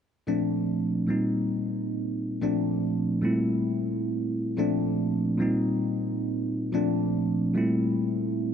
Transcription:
tine electric piano
0.27 A#2 F3 A3 C4 D4
1.07 A#2 G3 A#3 C4 D#4
2.41 A#2 F3 A3 C4 D4
3.21 A#2 G3 A3 C4 E4
4.57 A#2 F3 A3 C4 D4
5.38 A#2 G3 A#3 C4
5.42 D#4
6.73 A#2 F3 A3 C4 D4
7.54 A#2 G3 A3 C4 E4

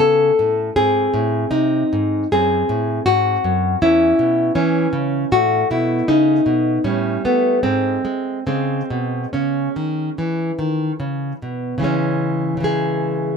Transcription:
nylon-string guitar
Already playing: C#4
0.00 C#3 A4
0.39 A2
0.76 G#2 C4 G#4
1.14 A2
1.51 C3 D#4
1.93 G#2
2.32 F#2 C4 G#4
2.69 A2
3.06 G#2 F#4
3.44 F#2
3.82 E2 C#4 E4
4.19 B2
4.55 E3 C#4
4.93 C#3
5.32 A2 A3 F#4
5.71 B2 E4
6.08 C#3 D#4
6.46 B2
6.84 A2 G3 C#4
7.25 A3 B3
7.63 G#2 G#3 C4
8.05 G#3
8.47 C#3 G#3 C4
8.90 B2
9.33 C#3 C#4
9.76 D#3
10.18 E3
10.59 D#3
11.00 C#3
11.42 B2
11.78 C#3 E3
11.83 G#3 C#4
12.57 C#3 E3
12.63 G#3 G#4

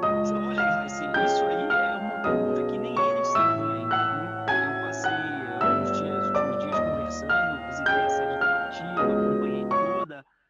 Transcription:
grand piano
0.03 C#2 D#5 D#6
0.58 F5 F6
1.14 C#4 G#4 G5 G6
1.70 F5 F6
2.24 B1 F#3 B3 C#4 G#4 D#5 D#6
2.97 C#5 C#6
3.35 A1 E5 E6
3.91 F#5 F#6
4.48 C#4 F#4 G#5 G#6
5.04 F#5 F#6
5.61 G1 A3 B3 D4 E5 E6
5.65 G4
6.35 D5 D6
6.72 D#2 D#5 D#6
7.29 F5 F6
7.86 C#4 G#4 G5 G6
8.41 F5 F6
8.97 C#2 F#3 B3 C#4 G#4 D#5 D#6
9.01 G#4
9.71 C#5 C#6

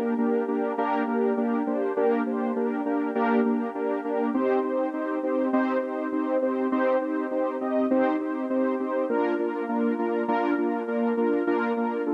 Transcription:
analog polysynth
Already playing: A#3 D4 G4 A#4
0.18 A#3 D4 G4 A#4
0.48 A#3 D4 G4 A#4
0.78 A#3 D4 G4 A#4
1.08 A#3 D4 G4 A#4
1.37 A#3 D4 G4 A#4
1.67 A#3 D4 G4 C5
1.97 A#3 D4 G4 A#4
2.26 A#3 D4 G4 C5
2.56 A#3 D4 G4 A#4
2.86 A#3 D4 G4 A#4
3.15 A#3 D4 G4 A#4
3.45 A#3 D4 G4 A#4
3.75 A#3 D4 G4 A#4
4.05 A#3 D4 G4 A#4
4.34 C4 D#4 G4 C5
4.64 C4 D#4 G4 C5
4.94 C4 D#4 G4 C5
5.23 C4 D#4 G4 C5
5.53 C4 D#4 G4 C5
5.83 G4 C5
6.12 C4 D#4 G4 C5
6.42 C4 D#4 G4 C5
6.72 C4 D#4 G4 C5
7.01 C4 D#4 G4 C5
7.31 C4 D#4 G4 C5
7.61 C4 D#4 G4 D#5
7.91 C4 D#4 G4 C5
8.20 C4 D#4 G4 C5
8.50 C4 D#4 G4 C5
8.80 C4 D#4 G4 C5
9.09 A#3 D4 F4 A#4
9.39 A#3 D4 F4 A#4
9.69 A#3 D4 F4 A#4
9.99 A#3 D4 F4 A#4
10.28 A#3 D4 F4 A#4
10.58 A#3 D4 F4 A#4
10.88 A#3 D4 F4 A#4
11.17 A#3 D4 F4 A#4
11.47 A#3 D4 F4 A#4
11.77 A#3 D4 F4 A#4
12.06 A#3 D4 F4 A4

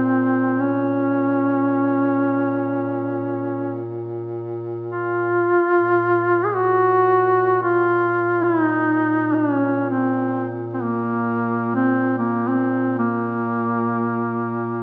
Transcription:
duduk
Already playing: A#2 C4
0.60 C#4
4.90 F4
5.75 A#2
6.45 G#4
6.55 F#4
7.63 F4
8.44 E4
8.62 D#4
9.34 D4
9.52 C#4
9.89 C4
10.73 C4
10.83 A#3
11.75 C4
12.18 A#3
12.48 C4
12.98 A#3

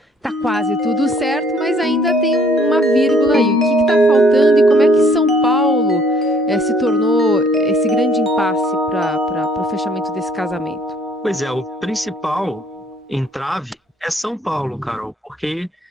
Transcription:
vibraphone
0.28 D#4
0.54 F#5
0.79 C5
1.06 A#4
1.31 C5
1.58 F#4
1.83 B3
2.08 D#5
2.33 A#4
2.58 G#4
2.82 A#4
3.09 D#4
3.34 A#3
3.61 D#5
3.88 G#4
4.15 F#4
4.42 G#4
4.70 D#4
5.00 D#4
5.29 F#5
5.59 C#5
5.90 B4
6.22 C#5
6.53 F#4
6.87 D#4
7.20 A#4
7.54 D#5
7.89 F#5
8.26 A#5
8.64 D#6
9.02 F#5
9.44 A#5

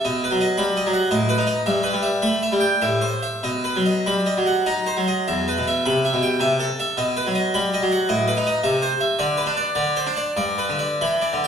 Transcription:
harpsichord
0.05 B2 D#5
0.24 B4
0.31 F#3
0.41 D#5
0.58 G3 B5
0.77 D#5
0.87 F#3
0.93 F#5
1.11 A2 D#5
1.29 B4
1.38 D#4
1.47 D#5
1.66 G2 E5
1.83 B4
1.93 G3
2.03 E5
2.22 A3 B5
2.43 E5
2.52 G3
2.60 G5
2.82 A2 E5
3.01 C5
3.23 E5
3.43 B2 D#5
3.64 B4
3.76 F#3
3.86 D#5
4.06 G3 B5
4.26 D#5
4.37 F#3
4.46 F#5
4.66 D#4 D#5
4.86 C5
4.97 F#3
5.08 D#5
5.28 E2 E5
5.48 B4
5.58 B2
5.67 E5
5.86 C3 B5
6.05 E5
6.13 B2
6.22 G5
6.40 C3 E5
6.60 A4
6.80 E5
6.97 B2 D#5
7.17 B4
7.27 F#3
7.35 D#5
7.54 G3 B5
7.74 D#5
7.82 F#3
7.92 F#5
8.09 A2 D#5
8.28 B4
8.37 D#4
8.47 D#5
8.64 C3 E5
8.82 C5
9.01 E5
9.19 D3 D5
9.37 B4
9.46 D4
9.57 D5
9.75 D3 D5
9.96 C5
10.07 D4
10.16 D5
10.37 G2 D5
10.58 B4
10.69 D3
10.79 D5
11.01 E3 B5
11.21 D5
11.33 D3
11.44 G5

